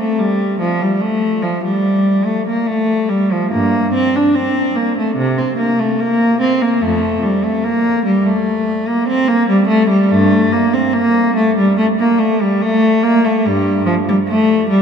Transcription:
0, 0, Header, 1, 2, 480
1, 0, Start_track
1, 0, Tempo, 827586
1, 107, Time_signature, 4, 2, 24, 8
1, 5866, Tempo, 834492
1, 8572, End_track
2, 0, Start_track
2, 0, Title_t, "Cello"
2, 0, Program_c, 0, 42
2, 0, Note_on_c, 0, 57, 76
2, 108, Note_off_c, 0, 57, 0
2, 108, Note_on_c, 0, 55, 77
2, 350, Note_off_c, 0, 55, 0
2, 350, Note_on_c, 0, 53, 76
2, 468, Note_off_c, 0, 53, 0
2, 473, Note_on_c, 0, 55, 68
2, 583, Note_on_c, 0, 57, 78
2, 592, Note_off_c, 0, 55, 0
2, 826, Note_on_c, 0, 53, 71
2, 828, Note_off_c, 0, 57, 0
2, 949, Note_off_c, 0, 53, 0
2, 949, Note_on_c, 0, 55, 76
2, 1302, Note_off_c, 0, 55, 0
2, 1309, Note_on_c, 0, 57, 70
2, 1430, Note_off_c, 0, 57, 0
2, 1436, Note_on_c, 0, 58, 70
2, 1548, Note_on_c, 0, 57, 81
2, 1552, Note_off_c, 0, 58, 0
2, 1791, Note_off_c, 0, 57, 0
2, 1792, Note_on_c, 0, 55, 77
2, 1913, Note_off_c, 0, 55, 0
2, 1921, Note_on_c, 0, 53, 71
2, 2037, Note_on_c, 0, 43, 60
2, 2038, Note_off_c, 0, 53, 0
2, 2038, Note_on_c, 0, 58, 79
2, 2260, Note_off_c, 0, 43, 0
2, 2272, Note_off_c, 0, 58, 0
2, 2281, Note_on_c, 0, 60, 86
2, 2396, Note_off_c, 0, 60, 0
2, 2412, Note_on_c, 0, 62, 75
2, 2522, Note_on_c, 0, 60, 86
2, 2524, Note_off_c, 0, 62, 0
2, 2757, Note_on_c, 0, 58, 76
2, 2759, Note_off_c, 0, 60, 0
2, 2877, Note_off_c, 0, 58, 0
2, 2887, Note_on_c, 0, 57, 70
2, 2996, Note_on_c, 0, 48, 88
2, 2999, Note_off_c, 0, 57, 0
2, 3114, Note_off_c, 0, 48, 0
2, 3121, Note_on_c, 0, 60, 76
2, 3233, Note_on_c, 0, 58, 86
2, 3238, Note_off_c, 0, 60, 0
2, 3352, Note_off_c, 0, 58, 0
2, 3361, Note_on_c, 0, 57, 75
2, 3478, Note_off_c, 0, 57, 0
2, 3479, Note_on_c, 0, 58, 90
2, 3716, Note_off_c, 0, 58, 0
2, 3716, Note_on_c, 0, 60, 86
2, 3832, Note_off_c, 0, 60, 0
2, 3837, Note_on_c, 0, 58, 76
2, 3953, Note_on_c, 0, 41, 60
2, 3954, Note_off_c, 0, 58, 0
2, 3955, Note_on_c, 0, 57, 79
2, 4175, Note_off_c, 0, 41, 0
2, 4190, Note_on_c, 0, 55, 79
2, 4192, Note_off_c, 0, 57, 0
2, 4311, Note_off_c, 0, 55, 0
2, 4316, Note_on_c, 0, 57, 80
2, 4430, Note_on_c, 0, 58, 96
2, 4434, Note_off_c, 0, 57, 0
2, 4670, Note_off_c, 0, 58, 0
2, 4670, Note_on_c, 0, 55, 76
2, 4787, Note_off_c, 0, 55, 0
2, 4791, Note_on_c, 0, 57, 75
2, 5147, Note_on_c, 0, 58, 80
2, 5149, Note_off_c, 0, 57, 0
2, 5267, Note_off_c, 0, 58, 0
2, 5268, Note_on_c, 0, 60, 86
2, 5381, Note_on_c, 0, 58, 98
2, 5385, Note_off_c, 0, 60, 0
2, 5503, Note_off_c, 0, 58, 0
2, 5504, Note_on_c, 0, 55, 82
2, 5613, Note_on_c, 0, 57, 95
2, 5622, Note_off_c, 0, 55, 0
2, 5736, Note_off_c, 0, 57, 0
2, 5740, Note_on_c, 0, 55, 79
2, 5857, Note_on_c, 0, 43, 71
2, 5860, Note_off_c, 0, 55, 0
2, 5860, Note_on_c, 0, 57, 88
2, 6083, Note_off_c, 0, 43, 0
2, 6099, Note_on_c, 0, 58, 79
2, 6102, Note_off_c, 0, 57, 0
2, 6222, Note_off_c, 0, 58, 0
2, 6223, Note_on_c, 0, 60, 82
2, 6336, Note_on_c, 0, 58, 96
2, 6344, Note_off_c, 0, 60, 0
2, 6582, Note_off_c, 0, 58, 0
2, 6582, Note_on_c, 0, 57, 83
2, 6703, Note_off_c, 0, 57, 0
2, 6706, Note_on_c, 0, 55, 77
2, 6820, Note_on_c, 0, 57, 104
2, 6825, Note_off_c, 0, 55, 0
2, 6867, Note_off_c, 0, 57, 0
2, 6946, Note_on_c, 0, 58, 88
2, 7058, Note_on_c, 0, 57, 87
2, 7064, Note_off_c, 0, 58, 0
2, 7181, Note_off_c, 0, 57, 0
2, 7189, Note_on_c, 0, 55, 82
2, 7302, Note_on_c, 0, 57, 98
2, 7306, Note_off_c, 0, 55, 0
2, 7542, Note_on_c, 0, 58, 101
2, 7543, Note_off_c, 0, 57, 0
2, 7664, Note_off_c, 0, 58, 0
2, 7667, Note_on_c, 0, 57, 87
2, 7785, Note_on_c, 0, 43, 75
2, 7786, Note_off_c, 0, 57, 0
2, 7788, Note_on_c, 0, 55, 90
2, 8008, Note_off_c, 0, 43, 0
2, 8020, Note_on_c, 0, 53, 93
2, 8026, Note_off_c, 0, 55, 0
2, 8066, Note_off_c, 0, 53, 0
2, 8152, Note_on_c, 0, 55, 89
2, 8198, Note_off_c, 0, 55, 0
2, 8261, Note_on_c, 0, 57, 100
2, 8497, Note_off_c, 0, 57, 0
2, 8505, Note_on_c, 0, 55, 89
2, 8572, Note_off_c, 0, 55, 0
2, 8572, End_track
0, 0, End_of_file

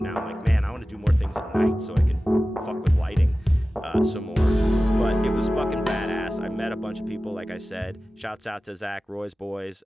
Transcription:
0, 0, Header, 1, 5, 480
1, 0, Start_track
1, 0, Key_signature, 3, "minor"
1, 0, Tempo, 600000
1, 1571, Time_signature, 4, 2, 24, 8
1, 7745, End_track
2, 0, Start_track
2, 0, Title_t, "Tine electric piano"
2, 0, Program_c, 0, 4
2, 1235, Note_on_c, 0, 66, 80
2, 1236, Note_on_c, 0, 57, 83
2, 1236, Note_on_c, 0, 68, 94
2, 1237, Note_on_c, 0, 64, 76
2, 1319, Note_off_c, 0, 57, 0
2, 1319, Note_off_c, 0, 64, 0
2, 1319, Note_off_c, 0, 66, 0
2, 1319, Note_off_c, 0, 68, 0
2, 1812, Note_on_c, 0, 64, 72
2, 1812, Note_on_c, 0, 66, 72
2, 1812, Note_on_c, 0, 68, 87
2, 1813, Note_on_c, 0, 57, 79
2, 1889, Note_off_c, 0, 57, 0
2, 1889, Note_off_c, 0, 64, 0
2, 1889, Note_off_c, 0, 66, 0
2, 1889, Note_off_c, 0, 68, 0
2, 3155, Note_on_c, 0, 64, 78
2, 3155, Note_on_c, 0, 66, 80
2, 3155, Note_on_c, 0, 68, 93
2, 3156, Note_on_c, 0, 57, 84
2, 3207, Note_off_c, 0, 57, 0
2, 3207, Note_off_c, 0, 64, 0
2, 3207, Note_off_c, 0, 66, 0
2, 3207, Note_off_c, 0, 68, 0
2, 3493, Note_on_c, 0, 57, 78
2, 3493, Note_on_c, 0, 66, 72
2, 3493, Note_on_c, 0, 68, 84
2, 3495, Note_on_c, 0, 64, 71
2, 6237, Note_off_c, 0, 57, 0
2, 6237, Note_off_c, 0, 68, 0
2, 6238, Note_off_c, 0, 66, 0
2, 6239, Note_off_c, 0, 64, 0
2, 7745, End_track
3, 0, Start_track
3, 0, Title_t, "Analog synth pad"
3, 0, Program_c, 1, 89
3, 0, Note_on_c, 1, 54, 78
3, 0, Note_on_c, 1, 64, 74
3, 0, Note_on_c, 1, 68, 71
3, 0, Note_on_c, 1, 71, 86
3, 3461, Note_off_c, 1, 54, 0
3, 3461, Note_off_c, 1, 64, 0
3, 3461, Note_off_c, 1, 68, 0
3, 3490, Note_off_c, 1, 71, 0
3, 3491, Note_on_c, 1, 57, 83
3, 3492, Note_on_c, 1, 68, 71
3, 3493, Note_on_c, 1, 54, 75
3, 3493, Note_on_c, 1, 64, 71
3, 6019, Note_off_c, 1, 57, 0
3, 6020, Note_off_c, 1, 54, 0
3, 6020, Note_off_c, 1, 64, 0
3, 6020, Note_off_c, 1, 68, 0
3, 7745, End_track
4, 0, Start_track
4, 0, Title_t, "Impact"
4, 0, Program_c, 2, 103
4, 3491, Note_on_c, 2, 60, 64
4, 6267, Note_off_c, 2, 60, 0
4, 7745, End_track
5, 0, Start_track
5, 0, Title_t, "Drums"
5, 134, Note_on_c, 9, 39, 108
5, 134, Note_on_c, 9, 42, 72
5, 214, Note_off_c, 9, 39, 0
5, 214, Note_off_c, 9, 42, 0
5, 277, Note_on_c, 9, 42, 49
5, 357, Note_off_c, 9, 42, 0
5, 375, Note_on_c, 9, 36, 96
5, 455, Note_off_c, 9, 36, 0
5, 517, Note_on_c, 9, 42, 35
5, 597, Note_off_c, 9, 42, 0
5, 613, Note_on_c, 9, 42, 73
5, 693, Note_off_c, 9, 42, 0
5, 755, Note_on_c, 9, 42, 50
5, 835, Note_off_c, 9, 42, 0
5, 854, Note_on_c, 9, 36, 96
5, 934, Note_off_c, 9, 36, 0
5, 994, Note_on_c, 9, 39, 33
5, 1074, Note_off_c, 9, 39, 0
5, 1092, Note_on_c, 9, 39, 105
5, 1092, Note_on_c, 9, 42, 74
5, 1172, Note_off_c, 9, 39, 0
5, 1172, Note_off_c, 9, 42, 0
5, 1235, Note_on_c, 9, 42, 47
5, 1315, Note_off_c, 9, 42, 0
5, 1573, Note_on_c, 9, 42, 76
5, 1574, Note_on_c, 9, 36, 111
5, 1653, Note_off_c, 9, 42, 0
5, 1654, Note_off_c, 9, 36, 0
5, 1715, Note_on_c, 9, 42, 52
5, 1795, Note_off_c, 9, 42, 0
5, 2053, Note_on_c, 9, 39, 109
5, 2053, Note_on_c, 9, 42, 78
5, 2133, Note_off_c, 9, 39, 0
5, 2133, Note_off_c, 9, 42, 0
5, 2197, Note_on_c, 9, 42, 51
5, 2277, Note_off_c, 9, 42, 0
5, 2293, Note_on_c, 9, 36, 98
5, 2373, Note_off_c, 9, 36, 0
5, 2436, Note_on_c, 9, 42, 36
5, 2516, Note_off_c, 9, 42, 0
5, 2533, Note_on_c, 9, 36, 95
5, 2533, Note_on_c, 9, 42, 77
5, 2613, Note_off_c, 9, 36, 0
5, 2613, Note_off_c, 9, 42, 0
5, 2676, Note_on_c, 9, 42, 51
5, 2756, Note_off_c, 9, 42, 0
5, 2773, Note_on_c, 9, 36, 58
5, 2853, Note_off_c, 9, 36, 0
5, 2917, Note_on_c, 9, 42, 35
5, 2997, Note_off_c, 9, 42, 0
5, 3012, Note_on_c, 9, 39, 107
5, 3012, Note_on_c, 9, 42, 76
5, 3092, Note_off_c, 9, 39, 0
5, 3092, Note_off_c, 9, 42, 0
5, 3157, Note_on_c, 9, 39, 34
5, 3157, Note_on_c, 9, 42, 51
5, 3237, Note_off_c, 9, 39, 0
5, 3237, Note_off_c, 9, 42, 0
5, 3397, Note_on_c, 9, 42, 36
5, 3477, Note_off_c, 9, 42, 0
5, 3491, Note_on_c, 9, 49, 83
5, 3492, Note_on_c, 9, 36, 110
5, 3571, Note_off_c, 9, 49, 0
5, 3572, Note_off_c, 9, 36, 0
5, 4693, Note_on_c, 9, 37, 59
5, 4773, Note_off_c, 9, 37, 0
5, 7745, End_track
0, 0, End_of_file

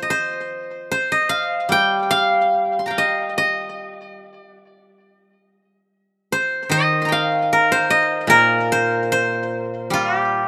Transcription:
0, 0, Header, 1, 2, 480
1, 0, Start_track
1, 0, Tempo, 810811
1, 54, Time_signature, 2, 2, 24, 8
1, 1975, Tempo, 851064
1, 3415, Tempo, 801068
1, 4855, Tempo, 820793
1, 6132, End_track
2, 0, Start_track
2, 0, Title_t, "Guzheng"
2, 0, Program_c, 0, 107
2, 0, Note_on_c, 0, 53, 51
2, 14, Note_on_c, 0, 75, 67
2, 60, Note_on_c, 0, 72, 95
2, 525, Note_off_c, 0, 53, 0
2, 539, Note_off_c, 0, 72, 0
2, 542, Note_on_c, 0, 72, 98
2, 660, Note_off_c, 0, 75, 0
2, 662, Note_on_c, 0, 75, 96
2, 765, Note_on_c, 0, 77, 107
2, 999, Note_on_c, 0, 55, 64
2, 1017, Note_on_c, 0, 79, 127
2, 1244, Note_off_c, 0, 77, 0
2, 1247, Note_on_c, 0, 77, 122
2, 1652, Note_on_c, 0, 84, 37
2, 1692, Note_on_c, 0, 82, 49
2, 1700, Note_off_c, 0, 79, 0
2, 1702, Note_on_c, 0, 79, 50
2, 1714, Note_off_c, 0, 72, 0
2, 1717, Note_off_c, 0, 77, 0
2, 1720, Note_on_c, 0, 77, 50
2, 1721, Note_off_c, 0, 75, 0
2, 1764, Note_on_c, 0, 75, 91
2, 1996, Note_off_c, 0, 75, 0
2, 1998, Note_on_c, 0, 75, 101
2, 2404, Note_off_c, 0, 84, 0
2, 2445, Note_off_c, 0, 55, 0
2, 2497, Note_off_c, 0, 82, 0
2, 2591, Note_off_c, 0, 79, 0
2, 2672, Note_off_c, 0, 77, 0
2, 3007, Note_off_c, 0, 75, 0
2, 3675, Note_on_c, 0, 72, 100
2, 3897, Note_on_c, 0, 51, 62
2, 3910, Note_on_c, 0, 75, 124
2, 4091, Note_on_c, 0, 84, 52
2, 4111, Note_on_c, 0, 82, 55
2, 4131, Note_on_c, 0, 79, 61
2, 4154, Note_on_c, 0, 77, 99
2, 4396, Note_on_c, 0, 70, 99
2, 4508, Note_off_c, 0, 72, 0
2, 4510, Note_on_c, 0, 72, 103
2, 4620, Note_off_c, 0, 75, 0
2, 4622, Note_on_c, 0, 75, 109
2, 4843, Note_on_c, 0, 46, 75
2, 4855, Note_off_c, 0, 70, 0
2, 4857, Note_on_c, 0, 70, 127
2, 4874, Note_off_c, 0, 84, 0
2, 4949, Note_off_c, 0, 82, 0
2, 5057, Note_off_c, 0, 79, 0
2, 5102, Note_off_c, 0, 72, 0
2, 5105, Note_on_c, 0, 72, 105
2, 5145, Note_off_c, 0, 77, 0
2, 5329, Note_off_c, 0, 51, 0
2, 5336, Note_off_c, 0, 72, 0
2, 5338, Note_on_c, 0, 72, 111
2, 5674, Note_off_c, 0, 75, 0
2, 5797, Note_on_c, 0, 55, 75
2, 5815, Note_on_c, 0, 65, 109
2, 5956, Note_off_c, 0, 65, 0
2, 5956, Note_on_c, 0, 67, 109
2, 6101, Note_off_c, 0, 70, 0
2, 6132, Note_off_c, 0, 46, 0
2, 6132, Note_off_c, 0, 55, 0
2, 6132, Note_off_c, 0, 67, 0
2, 6132, Note_off_c, 0, 72, 0
2, 6132, End_track
0, 0, End_of_file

